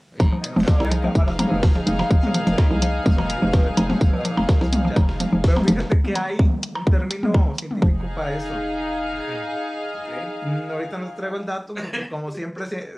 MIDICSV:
0, 0, Header, 1, 6, 480
1, 0, Start_track
1, 0, Key_signature, -4, "minor"
1, 0, Tempo, 476190
1, 204, Time_signature, 4, 2, 24, 8
1, 12690, End_track
2, 0, Start_track
2, 0, Title_t, "String section"
2, 0, Program_c, 0, 48
2, 204, Note_on_c, 0, 63, 72
2, 628, Note_on_c, 0, 77, 85
2, 644, Note_on_c, 0, 68, 68
2, 5962, Note_off_c, 0, 68, 0
2, 5963, Note_off_c, 0, 77, 0
2, 5964, Note_off_c, 0, 63, 0
2, 7883, Note_on_c, 0, 63, 73
2, 7959, Note_on_c, 0, 68, 73
2, 8033, Note_on_c, 0, 77, 77
2, 11303, Note_off_c, 0, 63, 0
2, 11380, Note_off_c, 0, 68, 0
2, 11454, Note_off_c, 0, 77, 0
2, 12690, End_track
3, 0, Start_track
3, 0, Title_t, "Synth arpeggio sound"
3, 0, Program_c, 1, 84
3, 202, Note_on_c, 1, 53, 79
3, 233, Note_off_c, 1, 53, 0
3, 328, Note_on_c, 1, 53, 70
3, 374, Note_off_c, 1, 53, 0
3, 569, Note_on_c, 1, 53, 71
3, 596, Note_off_c, 1, 53, 0
3, 682, Note_on_c, 1, 53, 81
3, 733, Note_off_c, 1, 53, 0
3, 922, Note_on_c, 1, 53, 72
3, 953, Note_off_c, 1, 53, 0
3, 1048, Note_on_c, 1, 53, 73
3, 1094, Note_off_c, 1, 53, 0
3, 1289, Note_on_c, 1, 53, 72
3, 1316, Note_off_c, 1, 53, 0
3, 1402, Note_on_c, 1, 53, 73
3, 1453, Note_off_c, 1, 53, 0
3, 1643, Note_on_c, 1, 53, 74
3, 1673, Note_off_c, 1, 53, 0
3, 1768, Note_on_c, 1, 53, 72
3, 1814, Note_off_c, 1, 53, 0
3, 2009, Note_on_c, 1, 53, 70
3, 2036, Note_off_c, 1, 53, 0
3, 2122, Note_on_c, 1, 53, 80
3, 2173, Note_off_c, 1, 53, 0
3, 2362, Note_on_c, 1, 53, 76
3, 2393, Note_off_c, 1, 53, 0
3, 2488, Note_on_c, 1, 53, 74
3, 2534, Note_off_c, 1, 53, 0
3, 2728, Note_on_c, 1, 53, 73
3, 2756, Note_off_c, 1, 53, 0
3, 2842, Note_on_c, 1, 53, 73
3, 2893, Note_off_c, 1, 53, 0
3, 3082, Note_on_c, 1, 53, 81
3, 3113, Note_off_c, 1, 53, 0
3, 3208, Note_on_c, 1, 53, 72
3, 3254, Note_off_c, 1, 53, 0
3, 3448, Note_on_c, 1, 53, 73
3, 3476, Note_off_c, 1, 53, 0
3, 3562, Note_on_c, 1, 53, 80
3, 3613, Note_off_c, 1, 53, 0
3, 3802, Note_on_c, 1, 53, 76
3, 3833, Note_off_c, 1, 53, 0
3, 3929, Note_on_c, 1, 53, 71
3, 3975, Note_off_c, 1, 53, 0
3, 4168, Note_on_c, 1, 53, 75
3, 4196, Note_off_c, 1, 53, 0
3, 4282, Note_on_c, 1, 53, 79
3, 4333, Note_off_c, 1, 53, 0
3, 4523, Note_on_c, 1, 53, 80
3, 4553, Note_off_c, 1, 53, 0
3, 4648, Note_on_c, 1, 53, 73
3, 4694, Note_off_c, 1, 53, 0
3, 4889, Note_on_c, 1, 53, 77
3, 4916, Note_off_c, 1, 53, 0
3, 5004, Note_on_c, 1, 53, 78
3, 5054, Note_off_c, 1, 53, 0
3, 5244, Note_on_c, 1, 53, 73
3, 5274, Note_off_c, 1, 53, 0
3, 5369, Note_on_c, 1, 53, 77
3, 5414, Note_off_c, 1, 53, 0
3, 5609, Note_on_c, 1, 53, 69
3, 5636, Note_off_c, 1, 53, 0
3, 5722, Note_on_c, 1, 53, 75
3, 5773, Note_off_c, 1, 53, 0
3, 7883, Note_on_c, 1, 53, 96
3, 8106, Note_off_c, 1, 53, 0
3, 12690, End_track
4, 0, Start_track
4, 0, Title_t, "FM bass"
4, 0, Program_c, 2, 39
4, 202, Note_on_c, 2, 29, 95
4, 285, Note_off_c, 2, 29, 0
4, 568, Note_on_c, 2, 29, 77
4, 643, Note_off_c, 2, 29, 0
4, 808, Note_on_c, 2, 36, 77
4, 1100, Note_off_c, 2, 36, 0
4, 1162, Note_on_c, 2, 29, 97
4, 1459, Note_off_c, 2, 29, 0
4, 1528, Note_on_c, 2, 29, 85
4, 1820, Note_off_c, 2, 29, 0
4, 1882, Note_on_c, 2, 29, 98
4, 2044, Note_off_c, 2, 29, 0
4, 2122, Note_on_c, 2, 29, 92
4, 2205, Note_off_c, 2, 29, 0
4, 2488, Note_on_c, 2, 29, 78
4, 2563, Note_off_c, 2, 29, 0
4, 2728, Note_on_c, 2, 36, 81
4, 3020, Note_off_c, 2, 36, 0
4, 3082, Note_on_c, 2, 29, 94
4, 3379, Note_off_c, 2, 29, 0
4, 3449, Note_on_c, 2, 29, 85
4, 3740, Note_off_c, 2, 29, 0
4, 3803, Note_on_c, 2, 29, 99
4, 3965, Note_off_c, 2, 29, 0
4, 4042, Note_on_c, 2, 29, 97
4, 4125, Note_off_c, 2, 29, 0
4, 4409, Note_on_c, 2, 29, 77
4, 4484, Note_off_c, 2, 29, 0
4, 4649, Note_on_c, 2, 36, 76
4, 4940, Note_off_c, 2, 36, 0
4, 5003, Note_on_c, 2, 29, 100
4, 5299, Note_off_c, 2, 29, 0
4, 5369, Note_on_c, 2, 29, 82
4, 5660, Note_off_c, 2, 29, 0
4, 5723, Note_on_c, 2, 29, 103
4, 5885, Note_off_c, 2, 29, 0
4, 7883, Note_on_c, 2, 29, 96
4, 9283, Note_off_c, 2, 29, 0
4, 12690, End_track
5, 0, Start_track
5, 0, Title_t, "Percussion blips"
5, 202, Note_on_c, 9, 56, 59
5, 303, Note_off_c, 9, 56, 0
5, 808, Note_on_c, 9, 56, 59
5, 909, Note_off_c, 9, 56, 0
5, 1402, Note_on_c, 9, 56, 62
5, 1503, Note_off_c, 9, 56, 0
5, 2009, Note_on_c, 9, 56, 58
5, 2109, Note_off_c, 9, 56, 0
5, 2602, Note_on_c, 9, 56, 62
5, 2703, Note_off_c, 9, 56, 0
5, 3208, Note_on_c, 9, 56, 59
5, 3309, Note_off_c, 9, 56, 0
5, 3802, Note_on_c, 9, 56, 61
5, 3903, Note_off_c, 9, 56, 0
5, 4408, Note_on_c, 9, 56, 59
5, 4509, Note_off_c, 9, 56, 0
5, 5003, Note_on_c, 9, 56, 58
5, 5104, Note_off_c, 9, 56, 0
5, 5608, Note_on_c, 9, 56, 60
5, 5709, Note_off_c, 9, 56, 0
5, 6202, Note_on_c, 9, 56, 60
5, 6303, Note_off_c, 9, 56, 0
5, 6808, Note_on_c, 9, 56, 60
5, 6909, Note_off_c, 9, 56, 0
5, 7403, Note_on_c, 9, 56, 59
5, 7503, Note_off_c, 9, 56, 0
5, 12690, End_track
6, 0, Start_track
6, 0, Title_t, "Drums"
6, 202, Note_on_c, 9, 36, 105
6, 202, Note_on_c, 9, 48, 42
6, 203, Note_on_c, 9, 54, 80
6, 303, Note_off_c, 9, 36, 0
6, 303, Note_off_c, 9, 48, 0
6, 304, Note_off_c, 9, 54, 0
6, 443, Note_on_c, 9, 42, 82
6, 443, Note_on_c, 9, 54, 60
6, 544, Note_off_c, 9, 42, 0
6, 544, Note_off_c, 9, 54, 0
6, 568, Note_on_c, 9, 48, 69
6, 669, Note_off_c, 9, 48, 0
6, 682, Note_on_c, 9, 36, 110
6, 682, Note_on_c, 9, 38, 104
6, 682, Note_on_c, 9, 54, 83
6, 783, Note_off_c, 9, 36, 0
6, 783, Note_off_c, 9, 38, 0
6, 783, Note_off_c, 9, 54, 0
6, 809, Note_on_c, 9, 38, 48
6, 909, Note_off_c, 9, 38, 0
6, 923, Note_on_c, 9, 42, 86
6, 923, Note_on_c, 9, 54, 64
6, 1024, Note_off_c, 9, 42, 0
6, 1024, Note_off_c, 9, 54, 0
6, 1048, Note_on_c, 9, 48, 41
6, 1149, Note_off_c, 9, 48, 0
6, 1162, Note_on_c, 9, 36, 101
6, 1163, Note_on_c, 9, 54, 81
6, 1263, Note_off_c, 9, 36, 0
6, 1264, Note_off_c, 9, 54, 0
6, 1289, Note_on_c, 9, 38, 47
6, 1390, Note_off_c, 9, 38, 0
6, 1402, Note_on_c, 9, 48, 73
6, 1403, Note_on_c, 9, 42, 86
6, 1403, Note_on_c, 9, 54, 66
6, 1503, Note_off_c, 9, 48, 0
6, 1504, Note_off_c, 9, 42, 0
6, 1504, Note_off_c, 9, 54, 0
6, 1642, Note_on_c, 9, 36, 108
6, 1643, Note_on_c, 9, 38, 110
6, 1643, Note_on_c, 9, 46, 74
6, 1743, Note_off_c, 9, 36, 0
6, 1744, Note_off_c, 9, 38, 0
6, 1744, Note_off_c, 9, 46, 0
6, 1769, Note_on_c, 9, 38, 43
6, 1870, Note_off_c, 9, 38, 0
6, 1883, Note_on_c, 9, 42, 81
6, 1883, Note_on_c, 9, 48, 42
6, 1884, Note_on_c, 9, 54, 61
6, 1983, Note_off_c, 9, 48, 0
6, 1984, Note_off_c, 9, 42, 0
6, 1984, Note_off_c, 9, 54, 0
6, 2010, Note_on_c, 9, 38, 53
6, 2110, Note_off_c, 9, 38, 0
6, 2122, Note_on_c, 9, 36, 114
6, 2123, Note_on_c, 9, 54, 81
6, 2223, Note_off_c, 9, 36, 0
6, 2224, Note_off_c, 9, 54, 0
6, 2249, Note_on_c, 9, 48, 78
6, 2349, Note_off_c, 9, 48, 0
6, 2363, Note_on_c, 9, 42, 87
6, 2363, Note_on_c, 9, 54, 63
6, 2464, Note_off_c, 9, 42, 0
6, 2464, Note_off_c, 9, 54, 0
6, 2490, Note_on_c, 9, 42, 42
6, 2590, Note_off_c, 9, 42, 0
6, 2602, Note_on_c, 9, 36, 116
6, 2603, Note_on_c, 9, 38, 109
6, 2603, Note_on_c, 9, 54, 82
6, 2703, Note_off_c, 9, 36, 0
6, 2704, Note_off_c, 9, 38, 0
6, 2704, Note_off_c, 9, 54, 0
6, 2728, Note_on_c, 9, 48, 43
6, 2829, Note_off_c, 9, 48, 0
6, 2843, Note_on_c, 9, 42, 95
6, 2843, Note_on_c, 9, 54, 64
6, 2944, Note_off_c, 9, 42, 0
6, 2944, Note_off_c, 9, 54, 0
6, 3082, Note_on_c, 9, 36, 110
6, 3082, Note_on_c, 9, 48, 76
6, 3083, Note_on_c, 9, 54, 83
6, 3183, Note_off_c, 9, 36, 0
6, 3183, Note_off_c, 9, 48, 0
6, 3183, Note_off_c, 9, 54, 0
6, 3208, Note_on_c, 9, 38, 43
6, 3309, Note_off_c, 9, 38, 0
6, 3323, Note_on_c, 9, 42, 90
6, 3323, Note_on_c, 9, 54, 64
6, 3423, Note_off_c, 9, 54, 0
6, 3424, Note_off_c, 9, 42, 0
6, 3562, Note_on_c, 9, 36, 112
6, 3562, Note_on_c, 9, 48, 45
6, 3563, Note_on_c, 9, 38, 108
6, 3563, Note_on_c, 9, 54, 83
6, 3663, Note_off_c, 9, 36, 0
6, 3663, Note_off_c, 9, 48, 0
6, 3664, Note_off_c, 9, 38, 0
6, 3664, Note_off_c, 9, 54, 0
6, 3803, Note_on_c, 9, 42, 85
6, 3803, Note_on_c, 9, 54, 61
6, 3903, Note_off_c, 9, 54, 0
6, 3904, Note_off_c, 9, 42, 0
6, 3928, Note_on_c, 9, 48, 76
6, 3929, Note_on_c, 9, 38, 44
6, 4029, Note_off_c, 9, 48, 0
6, 4030, Note_off_c, 9, 38, 0
6, 4042, Note_on_c, 9, 36, 110
6, 4043, Note_on_c, 9, 54, 83
6, 4143, Note_off_c, 9, 36, 0
6, 4143, Note_off_c, 9, 54, 0
6, 4283, Note_on_c, 9, 42, 90
6, 4283, Note_on_c, 9, 54, 64
6, 4384, Note_off_c, 9, 42, 0
6, 4384, Note_off_c, 9, 54, 0
6, 4408, Note_on_c, 9, 48, 44
6, 4509, Note_off_c, 9, 48, 0
6, 4522, Note_on_c, 9, 36, 117
6, 4523, Note_on_c, 9, 38, 114
6, 4523, Note_on_c, 9, 54, 88
6, 4623, Note_off_c, 9, 36, 0
6, 4624, Note_off_c, 9, 38, 0
6, 4624, Note_off_c, 9, 54, 0
6, 4649, Note_on_c, 9, 38, 52
6, 4749, Note_off_c, 9, 38, 0
6, 4762, Note_on_c, 9, 48, 81
6, 4763, Note_on_c, 9, 42, 93
6, 4763, Note_on_c, 9, 54, 64
6, 4863, Note_off_c, 9, 48, 0
6, 4864, Note_off_c, 9, 42, 0
6, 4864, Note_off_c, 9, 54, 0
6, 5002, Note_on_c, 9, 36, 118
6, 5003, Note_on_c, 9, 54, 81
6, 5103, Note_off_c, 9, 36, 0
6, 5104, Note_off_c, 9, 54, 0
6, 5129, Note_on_c, 9, 38, 48
6, 5230, Note_off_c, 9, 38, 0
6, 5243, Note_on_c, 9, 42, 94
6, 5243, Note_on_c, 9, 48, 44
6, 5243, Note_on_c, 9, 54, 66
6, 5344, Note_off_c, 9, 42, 0
6, 5344, Note_off_c, 9, 48, 0
6, 5344, Note_off_c, 9, 54, 0
6, 5482, Note_on_c, 9, 36, 116
6, 5483, Note_on_c, 9, 38, 117
6, 5483, Note_on_c, 9, 46, 78
6, 5583, Note_off_c, 9, 36, 0
6, 5583, Note_off_c, 9, 38, 0
6, 5583, Note_off_c, 9, 46, 0
6, 5608, Note_on_c, 9, 48, 78
6, 5609, Note_on_c, 9, 38, 46
6, 5709, Note_off_c, 9, 38, 0
6, 5709, Note_off_c, 9, 48, 0
6, 5723, Note_on_c, 9, 42, 89
6, 5723, Note_on_c, 9, 54, 66
6, 5824, Note_off_c, 9, 42, 0
6, 5824, Note_off_c, 9, 54, 0
6, 5849, Note_on_c, 9, 38, 56
6, 5950, Note_off_c, 9, 38, 0
6, 5962, Note_on_c, 9, 36, 113
6, 6063, Note_off_c, 9, 36, 0
6, 6088, Note_on_c, 9, 48, 47
6, 6189, Note_off_c, 9, 48, 0
6, 6203, Note_on_c, 9, 42, 92
6, 6304, Note_off_c, 9, 42, 0
6, 6442, Note_on_c, 9, 36, 121
6, 6442, Note_on_c, 9, 48, 79
6, 6543, Note_off_c, 9, 36, 0
6, 6543, Note_off_c, 9, 48, 0
6, 6683, Note_on_c, 9, 42, 97
6, 6784, Note_off_c, 9, 42, 0
6, 6922, Note_on_c, 9, 36, 117
6, 6922, Note_on_c, 9, 48, 43
6, 7023, Note_off_c, 9, 36, 0
6, 7023, Note_off_c, 9, 48, 0
6, 7163, Note_on_c, 9, 42, 97
6, 7264, Note_off_c, 9, 42, 0
6, 7289, Note_on_c, 9, 48, 80
6, 7389, Note_off_c, 9, 48, 0
6, 7403, Note_on_c, 9, 36, 115
6, 7503, Note_off_c, 9, 36, 0
6, 7643, Note_on_c, 9, 42, 91
6, 7744, Note_off_c, 9, 42, 0
6, 7769, Note_on_c, 9, 48, 44
6, 7869, Note_off_c, 9, 48, 0
6, 7883, Note_on_c, 9, 36, 100
6, 7984, Note_off_c, 9, 36, 0
6, 12690, End_track
0, 0, End_of_file